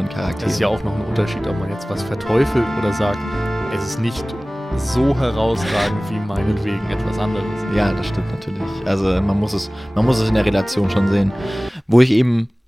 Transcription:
Already playing: upright bass D2, upright piano D2 C3 D3 F3 A3 D4
0.00 cello D3, bandoneon A3 D4
0.24 upright bass D2, upright piano D2 D3 F3 A3 F4, string section A3 D4 F4
0.41 cello E3, bandoneon C4 E4
0.71 cello F3, bandoneon D4 F4
0.83 cello D3, bandoneon A3 D4
1.10 upright bass A1, upright piano A1 A2 D3 F3 A3 F4, cello F3, string section A3 D4 F4, bandoneon D4 F4
1.38 upright bass C2, upright piano C2 C3 G3 A3 E4, cello E3, string section A3 C4 E4, bandoneon C4 E4
1.68 cello F3, bandoneon D4 F4
1.94 upright piano G1 G2 C3 G3 A3 E4, upright bass G1, cello G3, string section A3 C4 E4, bandoneon E4 G4
2.16 cello A#3, bandoneon A#4
2.23 cello A3, bandoneon F4 A4
2.29 upright bass B1, upright piano B1
2.36 upright bass C2, upright piano C2
2.43 upright bass C#2, upright piano C#2
2.49 upright bass D2, upright piano D2 D3 A3 C4, string section C4 D4 F4
2.53 upright piano F4
3.32 upright bass A1, upright piano A1 A2 D3 A3 C4 F4, string section C4 D4 F4
3.60 upright bass D2, upright piano D2 D3 G3 A#3 G4, string section A#3 D4 G4
3.88 cello D3, bandoneon A#3 D4
4.03 cello C3, bandoneon A3 C4
4.15 upright bass D2, upright piano D2 D3 G3 A#3 G4, string section A#3 D4 G4
4.44 cello D3, bandoneon G3 D4
4.69 upright bass C2, upright piano C2 C3 F3 G3 C4 G4, string section C4 F4 G4
4.85 cello E3, bandoneon C4 E4
5.13 cello F3, bandoneon D4 F4
5.27 cello D3, bandoneon G3 D4
5.54 upright bass G1, upright piano G1 G2 F3 G3 C4 G4, cello F3, string section C4 F4 G4, bandoneon D4 F4
5.81 upright bass G1, upright piano G1 G2 D3 G3 B3 G4, cello E3, string section B3 D4 G4, bandoneon E4
5.85 bandoneon B3
6.09 cello F3, bandoneon D4 F4
6.35 upright bass D2, upright piano D2 D3 G3 B3 G4, cello G3, string section B3 D4 G4
6.40 bandoneon D4 G4
6.64 cello A3, bandoneon F4 A4
6.71 upright bass F#1, upright piano F#1
6.77 upright bass G1, upright piano G1
6.84 upright bass G#1, upright piano G#1
6.90 upright bass A1, upright piano A1 A2 D3 F3 A3, string section A3 D4 F4
6.94 upright piano F4
7.75 upright bass A1, upright piano A1 A2 D3 F3 A3 F4, string section A3 D4 F4
8.03 upright piano A1 A2 C#3 E3 A3 E4, upright bass A1, string section A3 C#4 E4
8.60 upright bass E1, upright piano E1 E2 C#3 E3 A3 E4, string section A3 C#4 E4
8.95 upright piano B1, upright bass B1
9.02 upright bass C2, upright piano C2
9.09 upright bass C#2, upright piano C#2
9.15 upright bass D2, upright piano D2 D3 F3 A3 F4, string section A3 D4 F4
10.00 upright bass A1, upright piano A1 A2 D3 F3 A3 F4, cello F3, string section A3 D4 F4, bandoneon D4
10.04 bandoneon F4
10.28 upright piano A#1 A#2 D3 F3 A#3 F4, upright bass A#1, cello A3, string section A#3 D4 F4
10.32 bandoneon F4 A4
10.56 cello A#3, bandoneon G4 A#4
10.71 cello C4, bandoneon A4 C5
10.83 upright bass F1, upright piano F1 F2 D3 F3 A#3 F4, cello A#3, string section A#3 D4 F4
10.87 bandoneon F4 A#4
11.11 cello A3
11.16 upright bass G#1, upright piano G#1, bandoneon F4 A4
11.25 upright bass A1, upright piano A1, cello G3
11.29 upright bass A#1, upright piano A#1, bandoneon D4 G4
11.38 upright bass B1, upright piano B1 B2 D3 G3 B3 G4, string section B3 D4 G4

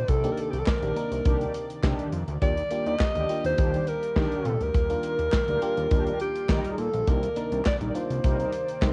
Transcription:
Already playing: analog synth pad C3 D#3 A#3 D5, alto saxophone C5
0.08 analog synth bass C2, fm electric piano D#4 G4, alto saxophone A4, kick, closed hi-hat
0.24 fm electric piano A#3 D4 D#4 G4, closed hi-hat
0.32 alto saxophone A#4
0.37 alto saxophone A4, closed hi-hat
0.50 analog synth bass C2, alto saxophone G4, closed hi-hat
0.59 alto saxophone A4
0.66 alto saxophone A#4, kick, snare, clap
0.68 clap
0.82 analog synth bass A#1, analog polysynth D#3 D4 G4, closed hi-hat
0.96 fm electric piano A#3 D4 D#4 A#4, closed hi-hat
1.11 analog synth bass C2, closed hi-hat
1.25 analog synth bass C2, analog polysynth D#3 D4 G4, kick, closed hi-hat
1.40 analog polysynth D#3 D4 G4, closed hi-hat
1.54 closed hi-hat
1.70 closed hi-hat
1.83 analog synth bass C3, analog polysynth D#3 D4 G4, kick, snare, clap
1.99 closed hi-hat
2.12 analog synth bass F2, closed hi-hat
2.28 analog synth bass D2, closed hi-hat
2.41 analog synth bass D#2, analog synth pad D#3 G3 G4, fm electric piano A#3 D4 F4 G4, alto saxophone D5, kick, closed hi-hat
2.57 closed hi-hat
2.70 fm electric piano A#3 D4 F4 G4, closed hi-hat
2.86 analog synth bass D#2, alto saxophone D#5, closed hi-hat
2.99 kick, snare, clap
3.01 clap
3.15 analog synth bass D2, analog polysynth D#3 D4 G4, closed hi-hat
3.29 fm electric piano A#3 D4 F4 G4, closed hi-hat
3.44 analog synth bass D#2, alto saxophone C5, closed hi-hat
3.58 analog synth bass D#2, analog polysynth D#3 D4 G4, kick, closed hi-hat
3.74 analog polysynth D#3 D4 G4, closed hi-hat
3.87 alto saxophone A#4, closed hi-hat
4.03 closed hi-hat
4.16 analog synth bass D#3, analog polysynth D#3 D4 G4, kick, snare, clap
4.32 closed hi-hat
4.45 analog synth bass A#2, alto saxophone A4, closed hi-hat
4.61 analog synth bass D2, alto saxophone A#4, closed hi-hat
4.74 analog synth bass D#2, fm electric piano F4 G4, analog synth pad F4, kick, closed hi-hat
4.90 fm electric piano A#3 D4 F4 A#4, closed hi-hat
5.03 closed hi-hat
5.19 analog synth bass D#2, closed hi-hat
5.32 kick, snare, clap
5.34 clap
5.48 analog synth bass D2, analog polysynth D#3 D4 G4, closed hi-hat
5.62 fm electric piano A#3 D4 F4 G4, closed hi-hat
5.77 analog synth bass D#2, closed hi-hat
5.91 analog synth bass D#2, analog polysynth D#3 D4 G4, kick, closed hi-hat
6.07 analog polysynth D#3 D4 G4, closed hi-hat
6.20 alto saxophone G4, closed hi-hat
6.36 closed hi-hat
6.49 analog synth bass D#3, analog polysynth G3 D#4 A#4, kick, snare, clap
6.65 closed hi-hat
6.72 alto saxophone G#4
6.78 analog synth bass A#2, alto saxophone A4, closed hi-hat
6.94 analog synth bass A#1, closed hi-hat
7.07 analog synth bass C2, analog synth pad C3 D#3 D5, fm electric piano A#3 D4 D#4 G4, alto saxophone A#4, kick, closed hi-hat
7.23 closed hi-hat
7.36 fm electric piano A#3 D4 D#4 A#4, closed hi-hat
7.52 analog synth bass C2, closed hi-hat
7.65 alto saxophone D5, kick, snare, clap
7.67 clap
7.81 analog synth bass A#1, analog polysynth G3 D#4 A#4, closed hi-hat
7.89 alto saxophone D5
7.94 fm electric piano A#3 D4 D#4 F4, alto saxophone C5, closed hi-hat
8.10 analog synth bass C2, closed hi-hat
8.24 analog synth bass C2, analog polysynth G3 D#4 A#4, kick, closed hi-hat
8.40 analog polysynth G3 D#4 A#4, closed hi-hat
8.53 closed hi-hat
8.69 closed hi-hat
8.82 analog synth bass C3, analog polysynth G3 D#4 A#4, kick, snare, clap

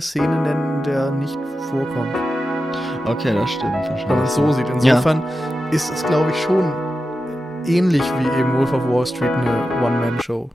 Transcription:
0.18 analog synth pad E3 C#4 B4, grand piano B3 C#4 E4 G#4
2.14 grand piano B3 C#4 E4 F#4
3.36 grand piano B5
3.61 grand piano G#5
3.74 grand piano E5
4.09 analog synth pad D#3 B3 A4, grand piano B3 D#4 F#4 A4
6.04 grand piano B3 D#4 F#4 A4
7.99 analog synth pad E3 C#4 B4, grand piano B3 C#4 E4 G#4
8.24 grand piano B3 C#4 E4 B4
9.21 grand piano B3 C#4 E4 B4
9.46 grand piano B3 C#4 E4 G#4
9.70 grand piano B3 C#4 E4 G#4
10.19 grand piano B3

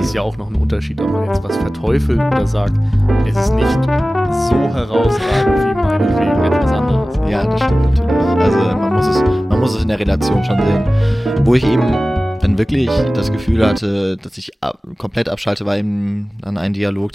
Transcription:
0.03 upright bass A1
0.44 muted upright bass stroke
0.54 upright bass D2
0.98 grand piano G2 A3 B3 D4 E4
1.08 upright bass G2, trombone A3
1.27 trombone G3
1.34 upright bass F#2
1.49 grand piano A3 B3 D4 E4 G4
1.60 upright bass E2
1.87 upright bass D2
2.13 upright bass C2
2.17 trombone D4
2.31 trombone C4
2.40 upright bass A1
2.66 upright bass G#1
2.93 upright bass G1
3.08 grand piano A3 B3 C4 E4 G4
3.20 upright bass A1
3.35 trombone G3
3.46 upright bass B1, trombone A3
3.61 grand piano A3 B3 C4 E4 G4, trombone B3
3.72 upright bass C2, trombone C4
3.88 trombone D4
3.98 upright bass G2, trombone E4
4.14 trombone F#4
4.25 upright bass D2, trombone F4
4.51 upright bass F2, grand piano G#3 C4 D4 F4 G#4
4.78 upright bass G2
4.93 grand piano A#3 B3 D#4 F4 A#4, trombone A#4
5.04 upright bass A#2, trombone G#4
5.20 trombone F#4, muted upright bass stroke
5.31 upright bass C3, trombone G4
5.40 upright bass A#2
5.46 upright bass G2, grand piano A#3 C4 D4 D#4 G4
5.56 upright bass A#2
5.72 trombone F4, muted upright bass stroke
5.83 upright bass G2, trombone D#4
5.99 trombone G3, grand piano A#3 C4 D4 D#4 F4
6.08 upright bass D#2
6.14 trombone A#3
6.26 trombone D4
6.35 upright bass F2, grand piano A#3 C#4 E4 F#4 G#4, trombone D#4
6.51 grand piano A3 C4 D#4 F4 G4, trombone D4
6.62 upright bass D2, trombone C4
6.77 trombone B3
6.88 upright bass C2, trombone A3
7.03 trombone C3, muted upright bass stroke
7.14 upright bass A1, trombone D#3
7.31 trombone G3, muted upright bass stroke
7.41 upright bass A#1, trombone A3
7.61 trombone C4
7.68 upright bass C2, grand piano A#3 C4 D4 F4 A4
7.93 upright bass D2, trombone A#3
8.08 grand piano A#3 C4 D4 F4 A4, trombone D4
8.20 upright bass F2, trombone F4
8.37 trombone A4
8.46 upright bass A2, grand piano B3 C4 E4 G4 A4
8.50 trombone G4
8.65 trombone B3
8.72 upright bass G2
8.77 trombone E4
8.91 trombone F#4
8.98 upright bass D2
9.15 grand piano C4 D4 E4 F#4 A4
9.26 upright bass F#2
9.51 upright bass G2, grand piano B3 D4 F#4 A4
9.78 upright bass E2
9.94 muted upright bass stroke
10.05 upright bass D2
10.20 grand piano B3 D4 F#4 A4 G5
10.32 upright bass B1, grand piano F#5
10.49 grand piano F5
10.58 upright bass F#1, grand piano A#3 D#4 E4 G#4 E5
10.74 grand piano D#5
10.85 upright bass G#1, grand piano C#5
11.01 grand piano A#4
11.11 upright bass A#1
11.25 grand piano A#3 D#4 E4 A#4
11.36 upright bass C#2
11.45 upright bass A#1
11.54 upright bass F#1
11.62 upright bass B1, grand piano D4 E4 G4 A4
11.76 grand piano C#4 D#4 F#4 G#4
11.81 grand piano G#4 C#5 D#5 G#5
11.88 upright bass D#2
11.93 grand piano F#4 C#5 D#5 F#5
12.16 upright bass F#2
12.42 upright bass F2
12.58 muted upright bass stroke
12.69 upright bass E2
12.87 grand piano D4 G#4 B4 D5
12.96 upright bass B2, grand piano C4 E4 G#4 C5
13.23 upright bass G#2
13.38 muted upright bass stroke
13.48 upright bass E2
13.62 grand piano B3 C4 D4 G4

